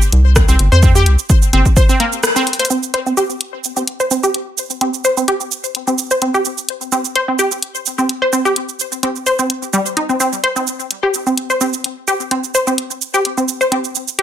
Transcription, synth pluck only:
0.48 C4
0.72 C5
0.83 C4
0.95 G4
1.53 C4
1.77 C5
1.89 C4
2.00 A#3
2.36 C4
2.59 C5
2.70 C4
2.94 C5
3.06 C4
3.17 G4
3.77 C4
4.00 C5
4.11 C4
4.23 G4
4.81 C4
5.05 C5
5.17 C4
5.28 G4
5.87 C4
6.11 C5
6.22 C4
6.34 G4
6.92 C4
7.16 C5
7.28 C4
7.39 G4
7.98 C4
8.22 C5
8.33 C4
8.45 G4
9.03 C4
9.26 C5
9.39 C4
9.73 G3
9.97 D#4
10.09 C4
10.20 C4
10.44 C5
10.56 C4
11.03 G4
11.27 C4
11.50 C5
11.61 C4
12.08 G4
12.31 C4
12.55 C5
12.67 C4
13.14 G4
13.37 C4
13.61 C5
13.72 C4
14.19 G4

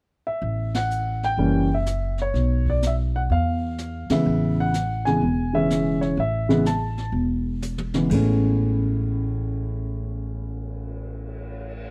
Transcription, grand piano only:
0.27 E5
0.75 F#5
1.24 G5
1.38 E3 G3 A#3 C#4
1.74 E5
2.22 C#5
2.70 D5
2.87 E5
3.16 F#5
3.32 F5
4.10 C#3 E3 G#3 B3 E5
4.60 F#5
5.05 C#3 E3 G#3 B3 G#5
5.53 C#3 E3 G#3 C#4 E5
6.01 C#5
6.20 E5
6.49 C#3 E3 G#3 B3
6.67 A5
7.95 C#3 E3 G#3 B3
8.10 A2 G#3 B3 C#4

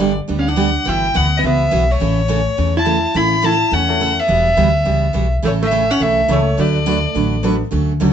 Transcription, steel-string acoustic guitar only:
0.00 D3 G3 B3 D4 G4
0.28 D3 G3 B3 D4 G4
0.56 D3 G3 B3 D4 G4
0.85 B2 E3 B3 E4 F#4
1.14 B2 E3 B3 E4 F#4
1.43 B2 E3 B3 E4 F#4
1.71 B2 E3 B3 E4 F#4
2.00 C#3 E3 A3 C#4 A4
2.28 C#3 E3 A3 C#4 A4
2.57 C#3 E3 A3 C#4 A4
2.85 C#3 E3 A3 C#4 A4
3.14 C#3 E3 A3 C#4 A4
3.42 C#3 E3 A3 C#4 A4
3.71 C#3 E3 A3 C#4 A4
4.00 C#3 E3 A3 C#4 A4
4.28 E3 G3 B3 F#4
4.57 E3 G3 B3 F#4
4.85 E3 G3 B3 F#4
5.13 E3 G3 B3 F#4
5.42 C#3 E3 A3 C#4 A4
5.71 C#3 E3 A3 C#4 A4
5.99 C#3 E3 A3 C#4 A4
6.28 C#3 E3 A3 C#4 A4
6.57 D3 F#3 A3 D4 F#4 B4
6.86 D3 F#3 A3 D4 F#4 B4
7.15 D3 F#3 A3 D4 F#4 B4
7.43 D3 F#3 A3 D4 F#4 B4
7.71 D3 F#3 A3 C#4 F#4
8.00 D3 F#3 A3 C#4 F#4

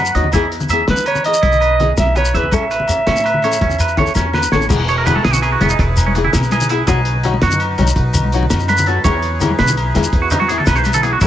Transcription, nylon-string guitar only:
0.15 F#3 B3 D#4 F#4
0.34 E3 B3 E4 G#4
0.71 E3 B3 E4 G#4
1.26 E3 E4 G#4
1.81 B3 E4 G#4, muted nylon-string guitar stroke
2.33 E3 B3 E4 G#4
2.52 E3 B3 C#4 A4
2.87 E3 B3 C#4, muted nylon-string guitar stroke
3.43 E3 B3 C#4 A4
3.97 E3 B3 C#4 A4
4.52 E3 B3 C#4 A4
4.70 E3 B3 E4 G#4
5.06 E3 B3 E4 G#4
5.61 E3 B3 E4 G#4
6.16 E3 B3 E4 G#4
6.71 B3 E4 G#4
6.87 F#3 B3 F#4, muted nylon-string guitar stroke
7.23 F#3 D#4 F#4
7.78 F#3 D#4
8.34 F#3 D#4 F#4, muted nylon-string guitar stroke
8.86 F#3 B3 D#4 F#4
9.05 E3 B3 E4 G#4
9.40 E3 B3 E4 G#4
9.94 E3 B3 E4 G#4
10.50 E3 B3 E4
11.02 E3 B3 E4
11.22 E3 B3 C#4 A4

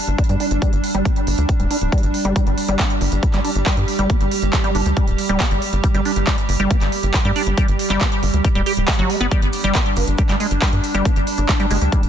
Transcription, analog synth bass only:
0.08 G1
0.29 G2
0.51 G1
0.73 G1
0.95 G1
1.27 G1
1.38 D2
1.60 D1
1.82 D1
2.03 G1
2.25 G1
2.47 G1
2.68 G1
3.01 G1
3.12 G1
3.34 G1
3.55 G1
3.77 G2
3.99 G1
4.21 G1
4.42 G1
4.75 G1
4.86 D2
5.08 D1
5.29 D1
5.51 G1
5.73 G1
5.95 G1
6.16 G1
6.49 G1
6.60 G1
6.81 G1
7.03 G1
7.25 G2
7.47 G1
7.68 G1
7.90 G1
8.23 G1
8.34 D2
8.55 D1
8.77 D1
8.99 G1
9.21 G1
9.42 G1
9.64 G1
9.97 G1
10.08 G1
10.29 G1
10.51 G1
10.73 G2
10.95 G1
11.16 G1
11.38 G1
11.71 G1
11.81 D2
12.03 D1

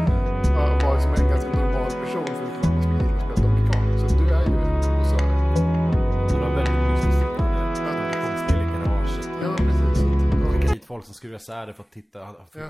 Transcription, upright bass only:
0.07 F#2
0.44 C#2
1.17 C#2
2.63 E2
3.37 G#1
4.10 C#2
4.47 C#2
5.56 E2
5.93 F#2
6.30 C#2
7.03 C#2
8.49 E2
9.59 C#2
9.96 C#2
10.32 C#2

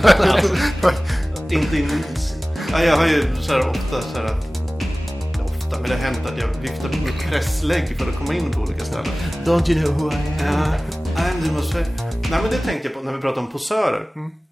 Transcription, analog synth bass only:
0.03 D#2
0.16 D#2
0.30 D#2
0.43 D#2
0.56 D#2
0.70 D#2
0.83 C#2
0.96 D#2
1.09 D#2
1.23 D#2
1.36 D#2
1.49 D#2
1.63 D#2
1.76 D#2
1.89 D#2
2.02 D#2
2.16 D#2
2.29 D#2
2.42 D#2
2.56 D#2
2.69 D#2
2.82 D#2
2.95 D#2
3.09 D#2
3.22 A#1
3.35 D#2
3.48 D#2
3.61 D#2
3.75 D#1
3.88 D#2
4.01 D#2
4.15 D#2
4.28 D#2
4.41 D#2
4.54 D#2
4.67 D#2
4.81 D#2
4.94 D#2
5.08 C#2
5.21 D#2
5.34 D#2
5.47 D#2
5.61 D#2
5.74 D#2
5.87 D#2
6.00 D#2
6.14 D#2
6.27 D#2
6.40 D#2
6.54 D#2
6.67 D#2
6.80 D#2
6.93 D#2
7.07 D#2
7.20 D#2
7.33 D#2
7.47 D#2
7.60 D#2
7.73 D#2
7.86 D#1
8.00 D#2
8.13 D#2
8.26 D#2
8.39 D#2
8.53 D#2
8.66 D#2
8.79 D#2
8.93 D#2
9.06 D#2
9.19 D#2
9.32 C#2
9.46 D#2
9.59 D#2
9.72 D#2
9.86 D#2
9.99 D#2
10.12 D#2
10.25 D#2
10.39 D#2
10.52 D#2
10.65 D#2
10.79 D#2
10.92 D#2
11.05 D#2
11.18 D#2
11.32 D#2
11.45 D#2
11.58 D#2
11.72 A#1
11.85 A#1
11.98 A#2
12.12 A#1
12.25 A#1
12.38 A#1
12.51 A#1
12.65 G#1

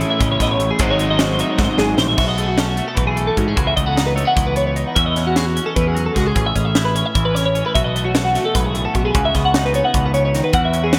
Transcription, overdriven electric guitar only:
Already playing: A2 E3 A3 C#4 E4
0.79 G#2 D#3 F#3 C4 D#4

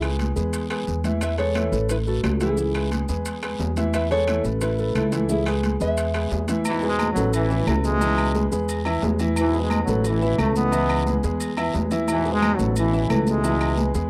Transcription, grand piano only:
0.03 G#3 G#4 B4
0.36 G#3 G#4 B4
0.70 G#3 G#4 B4
1.05 E3 E4 E5
1.38 G#3 G#4 B4
1.56 E3 E4 E5
1.72 A3 A4 B4
2.06 A3 A4 B4
2.41 E3 E4 E5
2.58 E3 E4 E5
2.74 G#3 G#4 B4
3.09 G#3 G#4 B4
3.43 G#3 G#4 B4
3.77 E3 E4 E5
4.10 G#3 G#4 B4
4.28 E3 E4 E5
4.45 A3 A4 B4
4.79 A3 A4 B4
5.12 E3 E4 E5
5.29 E3 E4 E5
5.46 G#3 G#4 B4
5.80 G#3 G#4 B4
6.15 G#3 G#4 B4
6.49 E3 E4 E5
6.83 G#3 G#4 B4
7.17 A3 A4 B4
7.51 E3 E4 E5
7.68 A3 A4 B4
8.01 E3 E4 E5
8.35 G#3 G#4 B4
8.52 G#3 G#4 B4
8.85 E3 E4 E5
9.03 G#3 G#4 B4
9.20 E3 E4 E5
9.54 G#3 G#4 B4
9.88 A3 A4 B4
10.22 E3 E4 E5
10.39 A3 A4 B4
10.72 E3 E4 E5
11.06 G#3 G#4 B4
11.24 G#3 G#4 B4
11.57 E3 E4 E5
11.74 G#3 G#4 B4
11.91 E3 E4 E5
12.25 G#3 G#4 B4
12.59 A3 A4 B4
12.93 E3 E4 E5
13.10 A3 A4 B4
13.44 E3 E4 E5
13.78 G#3 G#4 B4
13.95 G#3 G#4 B4

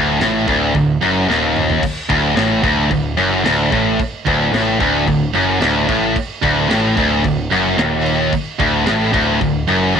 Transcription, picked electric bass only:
Already playing: D1
0.21 A1
0.48 D1
0.75 D1
1.03 F#1
1.29 D#1
2.10 D1
2.37 A1
2.64 D1
2.91 D1
3.18 F#1
3.46 D1
3.72 A1
4.27 D1
4.52 A1
4.81 D1
5.08 D1
5.34 F#1
5.62 D1
5.89 A1
6.43 D1
6.71 A1
6.97 D1
7.24 D1
7.51 F#1
7.78 D#1
8.60 D1
8.88 A1
9.14 D1
9.41 D1
9.69 F#1

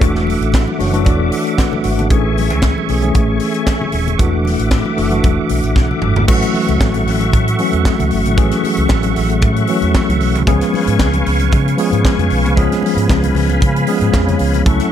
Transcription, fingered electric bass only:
0.01 E1
0.41 A1
0.80 F#1
1.06 E1
1.85 G#1
2.10 A1
2.50 C#2
2.89 B1
3.15 A1
3.94 D#1
4.20 E1
4.59 A1
4.98 F#1
5.24 E1
5.50 B1
5.64 A1
5.76 B1
6.02 G1
6.17 G#1
6.28 A1
6.69 C#2
6.81 A1
7.06 A1
7.33 A2
7.73 E2
8.00 C#2
8.13 G1
8.26 G#1
8.37 A1
8.78 C#2
8.90 A1
9.17 A1
9.43 A2
9.83 E2
10.09 C#2
10.22 B1
10.35 C2
10.47 C#2
10.88 G#2
10.99 C#2
11.27 C#2
11.52 C#3
11.92 G#2
12.18 F2
12.31 B1
12.44 C2
12.57 C#2
12.96 G#2
13.10 C#2
13.35 C#2
13.62 C#3
14.01 G#2
14.14 F2
14.40 C#2
14.67 C#2

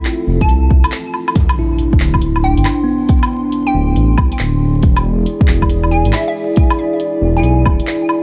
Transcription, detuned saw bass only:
0.27 F1
0.49 C2
0.70 C2
2.00 D1
2.21 D1
2.57 G1
3.74 D1
3.96 A1
4.18 C2
4.40 D1
4.83 E1
5.48 E1
5.70 E1
6.06 G#1
7.22 E1
7.43 B1
7.66 D1

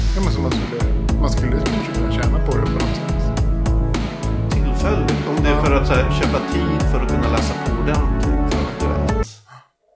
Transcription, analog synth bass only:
0.23 A1
0.37 E2
0.51 A1
0.80 A1
0.95 A1
1.09 A1
1.23 A1
1.37 A1
1.52 A1
1.66 A1
1.95 A1
2.09 A1
2.23 A1
2.52 A1
2.66 A1
2.80 A1
3.09 E1
3.23 A1
3.37 A1
3.52 A1
3.66 A1
3.80 A1
3.94 A1
4.23 A1
4.37 A1
4.52 D2
4.80 D2
4.94 A1
5.08 D2
5.37 D2
5.51 D2
5.66 D2
5.80 D2
5.94 D2
6.09 D2
6.23 D2
6.52 D2
6.66 D2
6.80 D2
7.09 D2
7.23 D2
7.38 D2
7.66 A1
7.81 D2
7.95 D1
8.09 A1
8.23 D2
8.38 D2
8.52 D2
8.81 D2
8.95 D2
9.09 A1

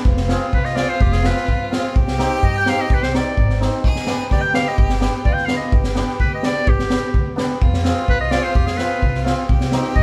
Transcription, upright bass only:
0.05 F1
0.53 C2
1.01 F1
1.49 G2
1.96 C2
2.43 G2
2.90 C2
3.38 G#1
3.84 G1
4.31 D2
4.78 G1
5.25 D2
5.72 G1
6.20 D2
6.67 G1
7.14 D2
7.62 F2
8.08 C2
8.55 F2
9.03 C2
9.49 C2
9.96 G2

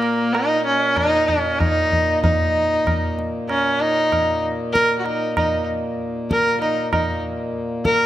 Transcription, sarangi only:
Already playing: A#3
0.35 D#4
0.66 C#4
0.97 D#4
1.28 C#4
1.59 D#4
2.23 D#4
3.49 C#4
3.81 D#4
4.73 A#4
4.99 F#4
5.05 D#4
5.37 D#4
6.31 A#4
6.61 D#4
6.92 D#4
7.85 A#4

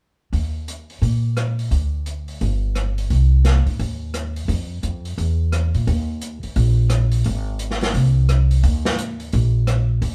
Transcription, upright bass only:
0.33 D#2
1.02 A#2
1.71 D2
2.41 G1
3.10 C2
3.67 muted upright bass stroke
3.79 D#2
4.48 F2
4.83 F2
5.18 E2
5.74 A#2
5.87 D#2
6.43 muted upright bass stroke
6.56 A#1
7.26 G#1
7.95 C2
8.63 D#2
9.33 A#1
10.02 D#2

